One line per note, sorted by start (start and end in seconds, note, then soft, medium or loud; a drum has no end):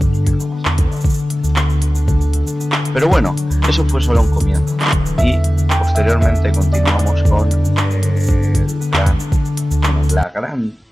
0.00 0.36 G2 medium
0.00 0.38 D3 medium
0.00 0.52 B3 medium
0.00 0.91 D4 medium
0.00 kick loud
0.00 cabasa soft
0.14 cabasa soft
0.27 0.45 G3 medium
0.27 kick medium
0.27 open hi-hat medium
0.39 0.77 D3 medium
0.39 cabasa medium
0.52 1.55 B3 medium
0.65 0.86 E2 medium
0.65 clap medium
0.65 cabasa soft
0.78 1.03 D3 medium
0.78 kick loud
0.78 open hi-hat medium
0.91 1.94 D4 medium
0.91 cabasa soft
0.96 cabasa soft
1.01 1.42 D3 medium
1.01 kick loud
1.01 cabasa soft
1.05 cabasa medium
1.10 cabasa soft
1.14 cabasa medium
1.18 cabasa soft
1.30 2.33 A3 medium
1.30 open hi-hat medium
1.43 2.43 D2 medium
1.43 1.81 D3 medium
1.43 cabasa medium
1.56 2.59 B3 medium
1.56 clap medium
1.56 cabasa medium
1.70 cabasa soft
1.82 2.06 D3 medium
1.82 open hi-hat medium
1.95 2.98 D4 medium
1.95 cabasa medium
2.08 2.45 D3 loud
2.08 kick loud
2.08 cabasa medium
2.21 cabasa soft
2.33 3.63 A3 medium
2.33 open hi-hat medium
2.47 2.84 D3 medium
2.47 cabasa medium
2.60 5.69 B3 medium
2.60 cabasa medium
2.72 clap medium
2.85 3.10 D3 medium
2.85 open hi-hat medium
2.98 4.02 D4 medium
2.98 cabasa medium
3.12 3.49 D3 medium
3.12 kick loud
3.12 cabasa medium
3.25 cabasa soft
3.37 3.55 F#3 medium
3.37 open hi-hat medium
3.50 4.37 D2 loud
3.50 3.88 D3 medium
3.50 cabasa medium
3.63 6.97 A3 medium
3.63 clap medium
3.63 cabasa medium
3.77 cabasa soft
3.89 4.14 D3 medium
3.89 open hi-hat medium
4.02 4.40 D4 medium
4.02 cabasa medium
4.15 4.91 D3 loud
4.15 kick loud
4.15 cabasa soft
4.19 cabasa soft
4.22 cabasa soft
4.25 cabasa soft
4.29 cabasa soft
4.33 cabasa soft
4.37 6.08 D4 medium
4.37 kick medium
4.37 open hi-hat medium
4.37 cabasa soft
4.41 4.62 D2 loud
4.54 4.98 F#3 medium
4.54 cabasa medium
4.67 4.98 E3 medium
4.67 cabasa medium
4.80 clap soft
4.80 cabasa soft
4.82 clap soft
4.85 clap soft
4.87 clap medium
4.90 5.13 D1 medium
4.90 5.17 D3 medium
4.90 kick loud
4.90 clap medium
4.90 open hi-hat medium
5.05 5.23 E3 medium
5.05 cabasa medium
5.18 7.66 E2 loud
5.18 5.56 D3 medium
5.18 5.66 E5 loud
5.18 kick loud
5.18 cabasa medium
5.32 cabasa soft
5.44 5.62 G3 medium
5.44 open hi-hat medium
5.57 5.95 D3 medium
5.57 cabasa medium
5.69 6.73 B3 medium
5.69 5.96 G5 medium
5.69 clap medium
5.69 cabasa medium
5.83 cabasa soft
5.95 6.20 D3 medium
5.95 6.19 E5 medium
5.95 open hi-hat medium
6.09 7.12 D4 medium
6.09 cabasa medium
6.21 6.59 D3 loud
6.21 6.75 E5 medium
6.21 kick loud
6.21 cabasa medium
6.35 cabasa soft
6.47 6.66 G3 medium
6.54 open hi-hat medium
6.60 6.98 D3 medium
6.60 cabasa medium
6.72 7.76 B3 medium
6.72 6.97 D5 medium
6.72 cabasa medium
6.86 clap medium
6.86 cabasa soft
6.98 7.23 D3 medium
6.98 7.98 D5 medium
6.98 open hi-hat medium
7.07 cabasa medium
7.12 8.15 D4 medium
7.25 7.63 D3 medium
7.25 kick loud
7.25 cabasa medium
7.39 cabasa soft
7.51 7.69 G3 medium
7.51 open hi-hat medium
7.64 8.64 G2 loud
7.64 8.01 D3 medium
7.64 cabasa medium
7.77 8.80 B3 medium
7.77 clap medium
7.77 cabasa soft
7.91 cabasa soft
8.03 8.27 D3 medium
8.03 open hi-hat medium
8.15 9.19 D4 medium
8.15 cabasa soft
8.20 cabasa soft
8.23 cabasa soft
8.26 8.66 D3 medium
8.26 kick loud
8.26 cabasa soft
8.30 cabasa soft
8.43 cabasa soft
8.55 8.73 G3 medium
8.55 kick medium
8.55 open hi-hat medium
8.67 9.05 D3 medium
8.67 cabasa medium
8.80 9.83 B3 medium
8.80 cabasa medium
8.94 9.14 E2 medium
8.94 clap medium
8.94 cabasa soft
9.06 9.31 D3 medium
9.06 kick loud
9.06 open hi-hat medium
9.19 10.22 D4 medium
9.19 cabasa medium
9.32 9.70 D3 medium
9.32 kick loud
9.32 cabasa soft
9.45 cabasa soft
9.57 10.23 A3 medium
9.57 open hi-hat medium
9.71 10.23 D2 loud
9.71 10.08 D3 medium
9.71 cabasa medium
9.83 10.23 B3 medium
9.83 clap medium
9.83 cabasa soft
10.03 cabasa soft
10.09 10.23 D3 medium
10.09 open hi-hat medium